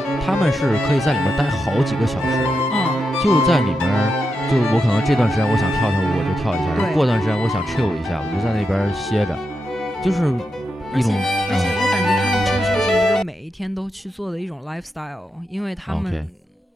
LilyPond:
<<
  \new Staff \with { instrumentName = "Violin" } { \time 4/4 \key a \mixolydian \tempo 4 = 110 cis''8 c''16 cis''16 cis''16 e''8 g''16 a''4. r8 | \key g \major a''8 c'''8 b''16 c'''8 d'''16 c'''8 b''8 a''16 g''8 fis''16 | e''8 d''16 e''16 e''16 fis''8 g''16 a''4. r8 | fis''8 b''8 a''16 b''8 c'''16 b''16 a''8 g''16 g''16 fis''8 e''16 |
g''4 fis''2 r4 | b16 d'16 g'16 b'16 g'16 d'16 b16 d'16 g'16 b'16 g'16 d'16 b16 d'16 g'16 b'16 | }
  \new Staff \with { instrumentName = "Violin" } { \time 4/4 \key a \mixolydian a'16 cis''16 a'16 cis''16 a'16 cis''16 a'16 cis''16 a'16 cis''16 a'16 cis''16 a'16 cis''16 a'16 cis''16 | \key g \major a'16 c''16 a'16 c''16 a'16 c''16 a'16 c''16 a'16 c''16 a'16 c''16 a'16 c''16 a'16 c''16 | a'16 g'16 a'16 g'16 a'16 g'16 a'16 g'16 a'16 g'16 a'16 g'16 a'16 g'16 a'16 g'16 | a'16 fis'16 a'16 fis'16 a'16 fis'16 a'16 fis'16 g'16 e'16 g'16 e'16 g'16 e'16 g'16 e'16 |
a'16 fis'16 a'16 fis'16 fis'8 b'8 a'16 b'8 c''16 b'8 a'8 | g''8. fis''16 g''16 b''16 g''16 a''16 g''16 fis''16 d''16 e''16 d''16 e''8 fis''16 | }
  \new Staff \with { instrumentName = "Viola" } { \time 4/4 \key a \mixolydian cis'16 e'16 cis'16 e'16 cis'16 e'16 cis'16 e'16 cis'16 e'16 cis'16 e'16 cis'16 e'16 cis'16 e'16 | \key g \major c'16 e'16 c'16 e'16 c'16 e'16 c'16 e'16 c'16 e'16 c'16 e'16 c'16 e'16 c'16 e'16 | cis'16 e'16 cis'16 e'16 cis'16 e'16 cis'16 e'16 cis'16 e'16 cis'16 e'16 cis'16 e'16 cis'16 e'16 | fis'16 d'16 fis'16 d'16 fis'16 d'16 fis'16 d'16 e'16 d'16 e'16 d'16 e'16 d'16 e'16 d'16 |
fis'16 d'16 fis'16 d'16 fis'16 d'16 fis'16 d'16 fis'16 d'16 fis'16 d'16 fis'16 d'16 fis'16 d'16 | b'2. a'4 | }
  \new Staff \with { instrumentName = "Cello" } { \clef bass \time 4/4 \key a \mixolydian cis4 cis4 cis4 cis4 | \key g \major c4 c4 c4 c4 | cis4 cis4 cis4 cis4 | d4 d4 e,4 e,4 |
d,4 d,4 d,4 d,4 | g,1 | }
>>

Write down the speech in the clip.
他们是可以在里面待好几个小时，嗯，就在里面，就是我可能这段时间我想跳跳舞，我就跳一下，然后对。过段时间我想 chill 一下，我就在那边歇着，就是一种，而且嗯。我感觉他们这就是一个每一天都去做的一种 lifestyle，因为他们